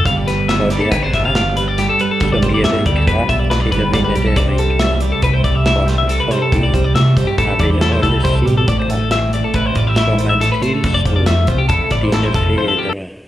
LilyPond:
<<
  \new Staff \with { instrumentName = "Clean electric guitar" } { \time 5/4 \key g \mixolydian \tempo 4 = 139 f''16 d''16 b'8 e''8 d''16 a'16 b'16 c''16 e''16 f''16 f''8 b'16 d''16 g'16 a'16 b'16 a'16~ | a'16 d''16 c''16 d''16 e''8 d''16 a'16 b'8 e''16 d''16 b'16 d''16 b'8 d''16 b'16 g'16 a'16 | d''16 c''16 a'8 e''8 d''16 a'16 b'16 c''16 d''16 e''16 e''8 c''16 e''16 a'16 b'16 c''16 a'16~ | a'16 d''16 c''16 d''16 e''8 c''16 g'16 a'8 d''16 c''16 a'16 c''16 a'8 c''16 a'16 g'16 a'16 |
d''16 c''16 a'8 e''8 d''16 a'16 b'16 c''16 d''16 e''16 e''8 c''16 e''16 a'16 b'16 c''16 a'16~ | a'16 d''16 c''16 d''16 e''8 c''16 g'16 a'8 d''16 c''16 a'16 c''16 a'8 c''16 a'16 g'16 a'16 | }
  \new Staff \with { instrumentName = "Clean electric guitar" } { \clef bass \time 5/4 \key g \mixolydian << { r4 b4 c'16 d'16 f'8 d'2 | r4 b4 d'8 f'8 d'2 | r4 a4 e'8 a'8 e'2 | r4 a4 e'8 a'8 e'2 |
r4 c'4 e'8 f'16 g'16 e'2 | r4 a4 e'8 a'8 e'2 | } \\ { <g, f>8 g4 g2 g8 g,8 g8 | g,8 g4 g2 g8 g,8 g8 | c8 g4 g2 g8 c8 g8 | c8 g4 g2 g8 c8 g8 |
a,8 a4 a2 a8 a,8 a8 | f,8 f4 f2 f8 f,8 f8 | } >> }
  \new Staff \with { instrumentName = "Fingered electric bass" } { \clef bass \time 5/4 \key g \mixolydian g,,2 g,,8 g,,2 r8 | g,,8 g,,8 g,8 d,8 f,,16 r16 b,,4 g,,8 g,,8 b,,8 | c,2 c,8 c,2 r8 | c,8 c,8 c8 g,8 a,,16 r16 e,4 c,8 c,8 a,,8 |
a,,2 a,,8 a,,2 r8 | f,,8 f,,8 f,8 c,8 e,,16 r16 a,,4 f,,8 r4 | }
  \new DrumStaff \with { instrumentName = "Drums" } \drummode { \time 5/4 <hh bd>8 <hh sn>8 <hh sn>8 <hh sn>8 <hh bd>8 <hh bd sn>8 <hh sn>8 hh8 <hh sn>8 hh8 | <hh bd>8 <hh bd>8 <hh sn>8 <hh bd>8 <hh bd>8 <hh bd>8 <hh sn>8 <hh bd>8 <hh bd sn>8 hh8 | <hh bd>8 hh8 <hh sn>8 hh8 <hh bd>8 <hh bd>8 <hh sn>8 <hh sn>8 hh8 hh8 | <hh bd>8 <hh bd>8 <hh sn>8 <hh bd>8 <hh bd>8 <hh bd>8 <hh sn>8 <hh bd>8 <hh bd>8 hh8 |
<hh bd>8 hh8 <hh sn>8 hh8 <hh bd>8 <hh bd>8 <hh sn>8 hh8 <hh sn>8 hh8 | <hh bd>8 <hh bd>8 <hh sn>8 <hh bd>8 <hh bd>8 <hh bd sn>8 <hh sn>8 <hh bd>8 r4 | }
>>